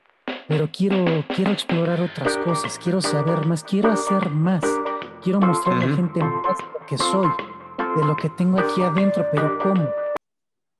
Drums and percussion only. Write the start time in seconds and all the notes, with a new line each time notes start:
0.28 snare
0.51 snare
0.90 snare
1.07 snare
1.30 snare
1.46 snare
1.69 snare
1.85 kick, crash, low conga
2.24 closed hi-hat, low conga
2.48 closed hi-hat
2.64 kick, cross-stick, closed hi-hat
2.89 high conga
3.04 kick, cross-stick, closed hi-hat, high conga
3.27 closed hi-hat
3.43 kick, closed hi-hat, low conga
3.83 closed hi-hat, low conga
4.07 closed hi-hat
4.23 kick, cross-stick, closed hi-hat, high conga
4.62 closed hi-hat, high conga
4.86 closed hi-hat
5.02 kick, closed hi-hat, low conga
5.41 closed hi-hat, low conga
5.65 closed hi-hat
5.81 kick, cross-stick, closed hi-hat
6.06 high conga
6.21 kick, closed hi-hat, high conga
6.44 closed hi-hat
6.59 kick, closed hi-hat, low conga
7.00 closed hi-hat, low conga
7.23 closed hi-hat
7.39 kick, cross-stick, closed hi-hat, high conga
7.79 closed hi-hat, high conga
8.03 closed hi-hat
8.18 kick, closed hi-hat, low conga
8.57 closed hi-hat, low conga
8.81 closed hi-hat
8.97 kick, cross-stick, closed hi-hat
9.37 kick, cross-stick, closed hi-hat, high conga
9.60 closed hi-hat
9.76 kick, closed hi-hat, low conga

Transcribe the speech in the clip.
pero quiero, quiero explorar otras cosas, quiero saber más, quiero hacer más, quiero mostrar a la gente más de lo que soy, de lo que tengo aquí adentro, pero ¿cómo?